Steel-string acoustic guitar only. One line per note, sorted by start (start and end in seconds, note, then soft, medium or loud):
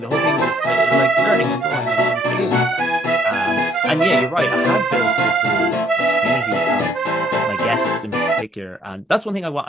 0.10 0.25 A2 medium
0.10 0.25 E3 medium
0.10 0.25 G3 medium
0.10 0.25 C4 medium
0.10 0.25 E4 medium
0.10 0.24 A4 medium
0.25 0.37 G3 soft
0.25 0.37 C4 soft
0.25 0.37 E4 medium
0.25 0.36 A4 soft
0.37 0.47 A2 medium
0.37 0.47 E3 medium
0.37 0.48 G3 medium
0.37 0.48 C4 medium
0.37 0.48 E4 medium
0.37 0.48 A4 medium
0.64 0.82 F#2 medium
0.64 0.82 C#3 medium
0.64 0.82 E3 medium
0.64 0.82 A#3 medium
0.64 0.82 C#4 medium
0.64 0.83 F#4 medium
0.90 1.00 F#2 medium
0.90 1.00 C#3 medium
0.90 1.00 E3 medium
0.90 1.01 A#3 medium
0.90 1.01 C#4 medium
0.90 1.01 F#4 medium
1.17 1.31 F#2 medium
1.17 1.31 C#3 medium
1.17 1.31 E3 medium
1.17 1.31 A#3 medium
1.17 1.30 C#4 medium
1.17 1.30 F#4 medium
1.31 1.42 E3 soft
1.31 1.43 A#3 soft
1.31 1.42 C#4 soft
1.31 1.43 F#4 soft
1.43 1.53 F#2 medium
1.43 1.53 C#3 medium
1.43 1.54 E3 medium
1.43 1.54 A#3 medium
1.43 1.54 C#4 medium
1.43 1.54 F#4 medium
1.70 1.88 B2 medium
1.70 1.89 F#3 medium
1.70 1.89 A3 medium
1.70 1.89 D4 medium
1.70 1.89 F#4 medium
1.97 2.07 B2 medium
1.97 2.07 F#3 medium
1.97 2.07 A3 medium
1.97 2.08 D4 medium
1.97 2.08 F#4 medium
2.24 2.38 B2 medium
2.24 2.38 F#3 medium
2.24 2.38 A3 medium
2.24 2.38 D4 medium
2.24 2.37 F#4 medium
2.39 2.50 A3 soft
2.39 2.51 D4 soft
2.39 2.50 F#4 soft
2.51 2.61 B2 medium
2.51 2.61 F#3 medium
2.51 2.61 A3 medium
2.51 2.61 D4 medium
2.51 2.61 F#4 medium
2.78 2.95 E3 medium
2.78 2.96 B3 medium
2.78 2.96 E4 medium
2.78 2.96 G#4 medium
3.04 3.14 E3 medium
3.04 3.14 B3 medium
3.04 3.14 E4 medium
3.04 3.15 G#4 medium
3.31 3.45 E3 medium
3.31 3.45 B3 medium
3.31 3.45 E4 medium
3.31 3.44 G#4 medium
3.45 3.56 B3 soft
3.45 3.57 E4 soft
3.45 3.57 G#4 soft
3.57 3.67 E3 medium
3.57 3.67 B3 medium
3.57 3.68 E4 medium
3.57 3.68 G#4 medium
3.83 4.02 C3 medium
3.83 4.02 G3 medium
3.83 4.02 B3 medium
3.83 4.02 E4 medium
3.83 4.02 G4 medium
4.10 4.20 C3 medium
4.10 4.21 G3 medium
4.10 4.21 B3 medium
4.10 4.21 E4 medium
4.10 4.21 G4 medium
4.37 4.52 C3 medium
4.37 4.52 G3 medium
4.37 4.52 B3 medium
4.37 4.52 E4 medium
4.37 4.51 G4 medium
4.52 4.64 B3 soft
4.52 4.64 E4 soft
4.52 4.63 G4 soft
4.64 4.74 C3 medium
4.64 4.74 G3 medium
4.64 4.74 B3 medium
4.64 4.75 E4 medium
4.64 4.75 G4 medium
4.90 5.09 D3 medium
4.90 5.09 F3 medium
4.90 5.09 A3 medium
4.90 5.10 E4 medium
5.18 5.28 D3 medium
5.18 5.28 F3 medium
5.18 5.28 A3 medium
5.18 5.28 E4 medium
5.44 5.58 D3 medium
5.44 5.59 F3 medium
5.44 5.59 A3 medium
5.44 5.58 E4 medium
5.60 5.71 F3 soft
5.60 5.71 A3 soft
5.60 5.71 E4 medium
5.71 5.81 D3 medium
5.71 5.82 F3 medium
5.71 5.82 A3 medium
5.71 5.82 E4 medium
5.98 6.16 E3 medium
5.98 6.16 B3 medium
5.98 6.17 D4 medium
5.98 6.17 G#4 medium
6.25 6.35 E3 medium
6.25 6.35 B3 medium
6.25 6.35 D4 medium
6.25 6.35 G#4 medium
6.51 6.65 E3 medium
6.51 6.66 B3 medium
6.51 6.66 D4 medium
6.51 6.66 G#4 medium
6.67 6.78 B3 soft
6.67 6.78 D4 soft
6.67 6.78 G#4 medium
6.79 6.88 E3 medium
6.79 6.88 B3 medium
6.79 6.89 D4 medium
6.79 6.89 G#4 medium
7.05 7.23 A2 medium
7.05 7.23 E3 medium
7.05 7.23 G3 medium
7.05 7.23 C4 medium
7.05 7.23 E4 medium
7.05 7.24 A4 medium
7.31 7.41 A2 medium
7.31 7.42 E3 medium
7.31 7.42 G3 medium
7.31 7.42 C4 medium
7.31 7.42 E4 medium
7.31 7.42 A4 medium
7.58 7.72 A2 soft
7.58 7.72 E3 medium
7.58 7.73 G3 medium
7.58 7.73 C4 medium
7.58 7.72 E4 medium
7.58 7.71 A4 medium
7.72 7.84 G3 soft
7.72 7.84 C4 soft
7.72 7.84 E4 soft
7.72 7.84 A4 soft
7.84 7.94 A2 medium
7.84 7.94 E3 medium
7.84 7.95 G3 medium
7.84 7.95 C4 medium
7.84 7.95 E4 medium
7.84 7.95 A4 medium
8.12 8.30 E3 medium
8.12 8.30 B3 medium
8.12 8.30 D4 medium
8.12 8.30 G#4 medium
8.38 8.43 E3 medium
8.38 8.43 B3 loud
8.38 8.43 D4 medium
8.38 8.43 G#4 medium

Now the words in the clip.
The whole thing was uh, like learning and growing and, and figuring Mm. things out. Um, and yeah, you're right. I have built this little community of my guests in particular, and that's one thing I want.